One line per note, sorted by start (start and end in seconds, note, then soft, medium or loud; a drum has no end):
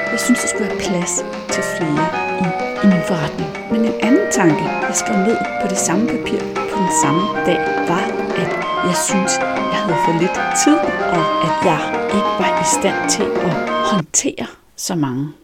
0.00 0.17 C2 medium
0.00 0.82 G3 medium
0.00 0.83 E5 medium
0.06 0.32 G3 medium
0.06 0.32 G4 medium
0.06 0.32 A#4 medium
0.06 high conga loud
0.06 low timbale medium
0.06 short guiro medium
0.22 0.67 G2 medium
0.22 high conga soft
0.22 high timbale medium
0.22 short guiro medium
0.38 0.51 G3 medium
0.38 0.51 G4 medium
0.38 0.51 A#4 medium
0.38 high conga soft
0.38 high timbale medium
0.38 long guiro medium
0.38 claves medium
0.54 0.80 G3 medium
0.54 0.80 G4 medium
0.54 0.80 A#4 medium
0.54 high conga soft
0.69 1.43 F2 medium
0.69 high conga medium
0.69 high timbale medium
0.69 low timbale medium
0.69 short guiro medium
0.85 1.11 F3 medium
0.85 1.12 F4 medium
0.85 1.12 F5 medium
0.85 high conga medium
0.85 short guiro medium
1.01 high conga soft
1.01 high timbale medium
1.01 long guiro medium
1.01 claves medium
1.17 1.43 G#3 medium
1.17 1.43 G#4 medium
1.17 1.43 C5 medium
1.17 high conga soft
1.33 high conga medium
1.33 high timbale medium
1.33 low timbale medium
1.33 short guiro medium
1.49 1.93 C2 medium
1.49 1.75 F3 medium
1.49 1.78 G3 medium
1.49 1.75 G4 medium
1.49 1.75 C5 medium
1.49 1.79 D#5 medium
1.49 high conga loud
1.49 high timbale medium
1.49 short guiro medium
1.49 claves medium
1.65 high conga soft
1.65 long guiro medium
1.80 2.06 F3 medium
1.80 2.07 F4 medium
1.80 2.07 F5 medium
1.80 high conga soft
1.80 high timbale medium
1.96 2.70 G#1 medium
1.96 2.12 D#4 medium
1.96 2.12 A#5 loud
1.96 high conga medium
1.96 high timbale medium
1.96 low timbale medium
1.96 short guiro medium
1.96 claves medium
2.12 2.25 F#3 medium
2.12 2.45 B3 medium
2.12 2.25 F#4 medium
2.12 2.25 F#5 medium
2.12 2.47 G#5 loud
2.12 high conga medium
2.12 short guiro medium
2.28 2.54 F#3 medium
2.28 2.55 F#4 medium
2.28 2.55 F#5 medium
2.28 high conga soft
2.28 high timbale medium
2.28 long guiro medium
2.44 2.76 B3 medium
2.44 2.76 F#5 medium
2.44 high conga soft
2.44 high timbale medium
2.44 claves medium
2.59 2.86 B3 medium
2.59 2.86 B4 medium
2.59 2.86 D#5 medium
2.59 high conga medium
2.59 low timbale medium
2.59 short guiro medium
2.75 3.20 C#2 medium
2.75 3.35 G#3 medium
2.75 3.36 D#5 medium
2.75 high conga soft
2.75 high timbale medium
2.75 short guiro medium
2.91 3.04 G#3 medium
2.91 3.04 G#4 medium
2.91 3.04 B4 medium
2.91 high conga medium
2.91 high timbale medium
2.91 long guiro medium
2.91 claves medium
3.07 3.33 G#3 medium
3.07 3.34 G#4 medium
3.07 3.34 B4 medium
3.07 high conga medium
3.23 3.97 D#2 medium
3.23 low conga medium
3.23 high timbale medium
3.23 low timbale medium
3.23 short guiro medium
3.38 3.65 G3 medium
3.38 3.65 G4 medium
3.38 3.65 G5 medium
3.38 low conga medium
3.38 short guiro medium
3.54 high conga soft
3.54 high timbale medium
3.54 long guiro medium
3.54 claves medium
3.70 3.96 A#3 medium
3.70 3.97 A#4 medium
3.70 3.97 D5 medium
3.70 high conga soft
3.86 high conga medium
3.86 high timbale medium
3.86 low timbale medium
3.86 short guiro medium
4.01 4.46 A#1 medium
4.01 4.52 G3 medium
4.01 4.28 A#3 medium
4.01 4.28 A#4 medium
4.01 4.28 D#5 medium
4.01 4.52 D#5 medium
4.01 high conga medium
4.01 high timbale medium
4.01 short guiro medium
4.01 claves medium
4.18 high conga soft
4.18 long guiro medium
4.34 4.60 G3 medium
4.34 4.60 G4 medium
4.34 4.60 G5 medium
4.34 high conga soft
4.34 high timbale medium
4.49 5.23 D2 loud
4.49 4.68 D4 medium
4.49 4.68 A#5 loud
4.49 high conga medium
4.49 high timbale medium
4.49 low timbale medium
4.49 short guiro medium
4.49 claves medium
4.65 4.78 F3 medium
4.65 4.82 C4 medium
4.65 4.78 F4 medium
4.65 4.79 F5 medium
4.65 4.82 G#5 loud
4.65 high conga medium
4.65 short guiro medium
4.81 5.07 F3 medium
4.81 4.90 C4 medium
4.81 5.07 F4 medium
4.81 5.08 F5 medium
4.81 4.88 G5 loud
4.81 high conga soft
4.81 high timbale medium
4.81 long guiro medium
4.97 5.42 G#3 medium
4.97 5.88 F5 medium
4.97 high conga soft
4.97 high timbale medium
4.97 claves medium
5.12 5.39 G#3 medium
5.12 5.39 G#4 medium
5.12 5.39 C5 medium
5.12 high conga medium
5.12 low timbale medium
5.12 short guiro medium
5.29 5.73 G1 medium
5.29 high conga soft
5.29 high timbale medium
5.29 short guiro medium
5.44 5.57 B3 medium
5.44 5.57 B4 medium
5.44 5.58 D5 medium
5.44 high conga soft
5.44 high timbale medium
5.44 long guiro medium
5.44 claves medium
5.60 5.86 B3 medium
5.60 5.86 B4 medium
5.60 5.87 D5 medium
5.60 high conga soft
5.76 6.50 C2 loud
5.76 high conga medium
5.76 high timbale medium
5.76 low timbale medium
5.76 short guiro medium
5.92 6.18 D#3 medium
5.92 6.19 D#4 medium
5.92 6.19 D#5 medium
5.92 high conga medium
5.92 short guiro medium
6.08 high timbale medium
6.08 long guiro medium
6.08 claves medium
6.23 6.49 G3 medium
6.23 6.50 G4 medium
6.23 6.50 A#4 medium
6.23 high conga soft
6.39 high conga medium
6.39 high timbale medium
6.39 low timbale medium
6.39 short guiro medium
6.55 7.00 G2 medium
6.55 6.81 G3 medium
6.55 6.63 C4 medium
6.55 6.82 G4 medium
6.55 6.82 A#4 medium
6.55 6.62 G#5 medium
6.55 high conga medium
6.55 high timbale medium
6.55 short guiro medium
6.55 claves medium
6.71 7.03 D#4 medium
6.71 7.05 A#5 loud
6.71 high conga soft
6.71 long guiro medium
6.87 7.13 D#3 medium
6.87 7.13 D#4 medium
6.87 7.14 D#5 medium
6.87 high conga soft
6.87 high timbale medium
7.02 7.76 C2 loud
7.02 7.33 D#4 medium
7.02 7.34 C6 loud
7.02 high conga medium
7.02 high timbale medium
7.02 low timbale medium
7.02 short guiro medium
7.02 claves medium
7.19 7.32 D#3 medium
7.19 7.32 D#4 medium
7.19 7.32 D#5 medium
7.19 high conga medium
7.19 short guiro medium
7.33 7.61 D#3 medium
7.33 8.25 A#3 medium
7.33 7.61 D#4 medium
7.33 7.61 D#5 medium
7.33 8.26 G5 medium
7.33 high conga soft
7.33 high timbale medium
7.33 long guiro medium
7.50 high conga soft
7.50 claves medium
7.66 7.92 G3 medium
7.66 7.92 G4 medium
7.66 7.92 A#4 medium
7.66 high conga medium
7.66 high timbale medium
7.66 short guiro medium
7.78 8.26 C2 medium
7.78 high timbale loud
7.82 high conga soft
7.82 short guiro medium
7.88 low timbale medium
7.97 8.10 G3 medium
7.97 8.10 G4 medium
7.97 8.11 A#4 medium
7.97 high conga medium
7.97 low timbale loud
7.97 long guiro medium
7.97 claves medium
8.09 high conga loud
8.09 low timbale medium
8.13 8.39 G3 medium
8.13 8.39 G4 medium
8.13 8.40 A#4 medium
8.19 high conga medium
8.19 low timbale medium
8.29 9.03 F2 medium
8.29 8.47 G3 medium
8.29 8.48 D5 loud
8.29 low timbale medium
8.29 short guiro medium
8.40 low conga loud
8.40 low timbale medium
8.45 8.58 F3 medium
8.45 8.63 G3 medium
8.45 8.58 F4 medium
8.45 8.64 E5 medium
8.45 8.58 F5 medium
8.45 short guiro medium
8.51 low conga medium
8.51 low timbale medium
8.61 8.93 D#4 medium
8.61 8.93 C6 loud
8.61 high conga soft
8.61 high timbale medium
8.61 long guiro medium
8.61 claves medium
8.77 9.03 F4 medium
8.77 9.03 F5 medium
8.77 9.03 F6 medium
8.77 high conga soft
8.93 9.01 D#4 medium
8.93 9.01 A#5 loud
8.93 high conga medium
8.93 high timbale medium
8.93 low timbale medium
8.93 short guiro medium
9.08 9.52 C2 medium
9.08 9.21 C4 medium
9.08 9.25 C4 medium
9.08 9.22 C5 medium
9.08 9.28 G#5 medium
9.08 9.22 C6 medium
9.08 high conga soft
9.08 low conga medium
9.08 high timbale medium
9.08 short guiro medium
9.08 claves medium
9.24 9.43 C4 medium
9.24 9.37 F4 medium
9.24 9.38 F5 medium
9.24 9.44 G5 loud
9.24 9.38 F6 medium
9.24 high conga soft
9.24 long guiro medium
9.40 9.57 G#3 medium
9.40 9.66 C4 medium
9.40 9.66 C5 medium
9.40 9.59 F5 loud
9.40 9.67 C6 medium
9.40 high conga soft
9.40 high timbale medium
9.56 10.29 D2 loud
9.56 9.88 D#4 medium
9.56 9.88 C6 loud
9.56 high conga medium
9.56 high timbale medium
9.56 low timbale medium
9.56 short guiro medium
9.56 claves medium
9.72 9.85 G#3 medium
9.72 9.85 G#4 medium
9.72 9.86 G#5 medium
9.72 high conga medium
9.72 short guiro medium
9.88 10.01 F3 medium
9.88 10.18 D4 medium
9.88 10.01 F4 medium
9.88 10.01 F5 medium
9.88 10.18 A#5 loud
9.88 high timbale medium
9.88 long guiro medium
10.03 10.30 G#3 medium
10.03 10.30 G#4 medium
10.03 10.30 G#5 medium
10.03 high conga soft
10.03 high timbale medium
10.03 claves medium
10.19 10.35 C4 medium
10.19 10.36 G#5 medium
10.19 high conga medium
10.19 low timbale medium
10.19 short guiro medium
10.35 10.64 G1 medium
10.35 10.61 F3 medium
10.35 10.80 B3 medium
10.35 10.61 F4 medium
10.35 10.61 F5 medium
10.35 10.81 G5 medium
10.35 high conga soft
10.35 high timbale medium
10.35 short guiro medium
10.51 high conga soft
10.51 high timbale medium
10.51 long guiro medium
10.51 claves medium
10.67 10.81 B1 medium
10.67 10.80 D4 medium
10.67 10.80 D5 medium
10.67 10.80 D6 medium
10.67 high conga soft
10.82 11.56 C2 loud
10.82 10.96 F3 medium
10.82 10.98 F3 medium
10.82 10.96 F4 medium
10.82 10.99 D5 loud
10.82 10.96 F5 medium
10.82 high conga medium
10.82 high timbale medium
10.82 low timbale medium
10.82 short guiro medium
10.98 11.24 G3 medium
10.98 11.14 G#3 medium
10.98 11.24 G4 medium
10.98 11.14 F5 medium
10.98 11.25 G5 medium
10.98 short guiro medium
11.14 11.44 D#4 medium
11.14 11.45 C6 loud
11.14 high conga soft
11.14 high timbale loud
11.14 long guiro medium
11.14 claves medium
11.30 11.56 D#4 medium
11.30 11.56 D#5 medium
11.30 11.56 D#6 medium
11.30 high conga soft
11.46 11.65 D#4 medium
11.46 11.66 A#5 loud
11.46 high conga medium
11.46 high timbale medium
11.46 low timbale medium
11.46 short guiro medium
11.61 12.06 G2 loud
11.61 11.74 A#3 medium
11.61 11.80 C4 medium
11.61 11.75 A#4 medium
11.61 11.81 G#5 medium
11.61 11.75 A#5 medium
11.61 high conga soft
11.61 low conga medium
11.61 high timbale loud
11.61 short guiro medium
11.61 claves medium
11.77 11.96 A#3 medium
11.77 11.90 D#4 medium
11.77 11.90 D#5 medium
11.77 11.97 G5 loud
11.77 11.90 D#6 medium
11.77 high conga soft
11.77 low conga medium
11.77 long guiro medium
11.93 12.09 G#3 medium
11.93 12.19 A#3 medium
11.93 12.19 A#4 medium
11.93 12.10 F5 medium
11.93 12.19 A#5 medium
11.93 high conga soft
11.93 high timbale medium
12.08 12.82 F2 loud
12.08 12.39 D#4 medium
12.08 12.40 C6 loud
12.08 high conga medium
12.08 high timbale medium
12.08 low timbale medium
12.08 short guiro medium
12.08 claves medium
12.25 12.38 G#3 medium
12.25 12.38 G#4 medium
12.25 12.38 G#5 medium
12.25 short guiro medium
12.40 12.53 F3 medium
12.40 12.75 D#4 medium
12.40 12.54 F4 medium
12.40 12.54 F5 medium
12.40 12.76 A#5 loud
12.40 high conga soft
12.40 high timbale medium
12.40 long guiro medium
12.56 12.82 G#3 medium
12.56 12.82 G#4 medium
12.56 12.82 G#5 medium
12.56 high conga soft
12.56 high timbale medium
12.56 claves medium
12.72 12.88 C4 medium
12.72 12.89 G#5 medium
12.72 high conga loud
12.72 high timbale medium
12.72 short guiro medium
12.88 13.17 A#1 loud
12.88 13.14 F3 medium
12.88 13.23 A#3 medium
12.88 13.14 F4 medium
12.88 13.14 F5 medium
12.88 13.16 G5 loud
12.88 high conga soft
12.88 short guiro medium
13.04 high conga soft
13.04 high timbale medium
13.04 long guiro medium
13.04 claves medium
13.19 13.34 D2 medium
13.19 13.33 A#3 medium
13.19 13.33 A#4 medium
13.19 13.33 A#5 medium
13.19 high conga soft
13.19 low timbale loud
13.35 14.00 D#2 loud
13.35 13.48 F3 medium
13.35 13.54 F3 medium
13.35 13.48 F4 medium
13.35 13.55 D5 medium
13.35 13.49 F5 medium
13.35 high conga medium
13.35 low timbale loud
13.35 short guiro medium
13.51 13.67 G#3 medium
13.51 13.78 A#3 medium
13.51 13.78 A#4 medium
13.51 13.68 F5 medium
13.51 13.78 A#5 medium
13.51 high conga medium
13.51 low timbale medium
13.51 short guiro medium
13.67 13.97 D#4 medium
13.67 13.97 C6 loud
13.67 high conga soft
13.67 high timbale medium
13.67 long guiro medium
13.67 claves medium
13.83 14.00 G4 medium
13.83 14.00 G5 medium
13.83 14.00 G6 medium
13.83 high conga soft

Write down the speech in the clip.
Jeg synes, der skulle være plads til flere i i min forretning. Men en anden tanke, jeg skrev ned på det samme papir på den samme dag, var, at jeg synes, jeg havde for lidt tid, og at jeg ikke var i stand til at håndtere så mange